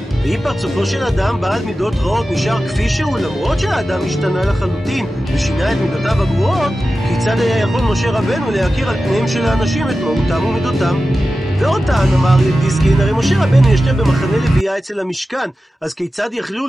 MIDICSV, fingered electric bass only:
0, 0, Header, 1, 3, 480
1, 0, Start_track
1, 0, Tempo, 418118
1, 289, Time_signature, 4, 2, 24, 8
1, 16769, End_track
2, 0, Start_track
2, 0, Title_t, "Fingered electric bass"
2, 0, Program_c, 0, 33
2, 127, Note_on_c, 0, 34, 82
2, 279, Note_off_c, 0, 34, 0
2, 313, Note_on_c, 0, 34, 84
2, 747, Note_off_c, 0, 34, 0
2, 797, Note_on_c, 0, 43, 88
2, 1076, Note_off_c, 0, 43, 0
2, 1186, Note_on_c, 0, 41, 87
2, 1255, Note_off_c, 0, 41, 0
2, 1414, Note_on_c, 0, 41, 80
2, 1634, Note_off_c, 0, 41, 0
2, 2052, Note_on_c, 0, 34, 77
2, 2203, Note_off_c, 0, 34, 0
2, 2217, Note_on_c, 0, 39, 90
2, 2660, Note_off_c, 0, 39, 0
2, 2704, Note_on_c, 0, 48, 85
2, 2990, Note_off_c, 0, 48, 0
2, 3108, Note_on_c, 0, 34, 92
2, 3177, Note_off_c, 0, 34, 0
2, 3339, Note_on_c, 0, 34, 85
2, 3558, Note_off_c, 0, 34, 0
2, 3967, Note_on_c, 0, 41, 80
2, 4123, Note_off_c, 0, 41, 0
2, 4160, Note_on_c, 0, 41, 92
2, 4595, Note_off_c, 0, 41, 0
2, 4631, Note_on_c, 0, 50, 89
2, 4917, Note_off_c, 0, 50, 0
2, 5023, Note_on_c, 0, 35, 79
2, 5085, Note_off_c, 0, 35, 0
2, 5092, Note_on_c, 0, 34, 96
2, 5241, Note_off_c, 0, 34, 0
2, 5258, Note_on_c, 0, 41, 83
2, 5480, Note_off_c, 0, 41, 0
2, 5585, Note_on_c, 0, 34, 65
2, 5866, Note_off_c, 0, 34, 0
2, 5899, Note_on_c, 0, 36, 72
2, 6047, Note_off_c, 0, 36, 0
2, 6059, Note_on_c, 0, 36, 91
2, 6506, Note_off_c, 0, 36, 0
2, 6549, Note_on_c, 0, 45, 84
2, 6838, Note_off_c, 0, 45, 0
2, 6954, Note_on_c, 0, 43, 82
2, 7025, Note_off_c, 0, 43, 0
2, 7208, Note_on_c, 0, 43, 83
2, 7419, Note_off_c, 0, 43, 0
2, 7816, Note_on_c, 0, 34, 83
2, 7973, Note_off_c, 0, 34, 0
2, 7997, Note_on_c, 0, 34, 96
2, 8439, Note_off_c, 0, 34, 0
2, 8479, Note_on_c, 0, 43, 89
2, 8766, Note_off_c, 0, 43, 0
2, 8867, Note_on_c, 0, 41, 86
2, 8944, Note_off_c, 0, 41, 0
2, 9128, Note_on_c, 0, 41, 82
2, 9342, Note_off_c, 0, 41, 0
2, 9747, Note_on_c, 0, 38, 83
2, 9901, Note_off_c, 0, 38, 0
2, 9909, Note_on_c, 0, 39, 97
2, 10357, Note_off_c, 0, 39, 0
2, 10397, Note_on_c, 0, 48, 85
2, 10687, Note_off_c, 0, 48, 0
2, 10800, Note_on_c, 0, 34, 82
2, 10874, Note_off_c, 0, 34, 0
2, 11038, Note_on_c, 0, 34, 76
2, 11258, Note_off_c, 0, 34, 0
2, 11677, Note_on_c, 0, 41, 80
2, 11828, Note_off_c, 0, 41, 0
2, 11839, Note_on_c, 0, 41, 93
2, 12283, Note_off_c, 0, 41, 0
2, 12313, Note_on_c, 0, 50, 93
2, 12606, Note_off_c, 0, 50, 0
2, 12707, Note_on_c, 0, 36, 77
2, 12787, Note_off_c, 0, 36, 0
2, 12799, Note_on_c, 0, 43, 101
2, 12943, Note_off_c, 0, 43, 0
2, 12952, Note_on_c, 0, 38, 81
2, 13098, Note_off_c, 0, 38, 0
2, 13104, Note_on_c, 0, 41, 76
2, 13256, Note_off_c, 0, 41, 0
2, 13277, Note_on_c, 0, 40, 71
2, 13558, Note_off_c, 0, 40, 0
2, 13594, Note_on_c, 0, 38, 79
2, 13740, Note_off_c, 0, 38, 0
2, 13749, Note_on_c, 0, 36, 83
2, 14042, Note_off_c, 0, 36, 0
2, 14077, Note_on_c, 0, 36, 76
2, 14226, Note_off_c, 0, 36, 0
2, 14237, Note_on_c, 0, 39, 94
2, 14679, Note_off_c, 0, 39, 0
2, 14703, Note_on_c, 0, 36, 97
2, 14996, Note_off_c, 0, 36, 0
2, 15199, Note_on_c, 0, 43, 90
2, 15483, Note_off_c, 0, 43, 0
2, 15514, Note_on_c, 0, 36, 78
2, 15657, Note_off_c, 0, 36, 0
2, 15663, Note_on_c, 0, 36, 88
2, 15953, Note_off_c, 0, 36, 0
2, 15979, Note_on_c, 0, 36, 82
2, 16130, Note_off_c, 0, 36, 0
2, 16142, Note_on_c, 0, 39, 95
2, 16583, Note_off_c, 0, 39, 0
2, 16618, Note_on_c, 0, 36, 102
2, 16769, Note_off_c, 0, 36, 0
2, 16769, End_track
3, 0, Start_track
3, 0, Title_t, "Muted fingered electric bass strokes"
3, 15021, Note_on_c, 9, 29, 43
3, 15136, Note_off_c, 9, 29, 0
3, 16769, End_track
0, 0, End_of_file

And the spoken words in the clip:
ואם פרצופו של אדם בעל מידות רעות נשאר כפי שהוא, למרות שהאדם השתנה לחלוטין ושינה את מידותיו הגרועות, כיצד היה יכול משה רבנו להכיר על פניהם של האנשים את מהותם ומידותם? ועוד טען אמר ילדיסקין, הרי משה רבנו ישב במחנה לוויה אצל המשכן, אז כיצד יכלו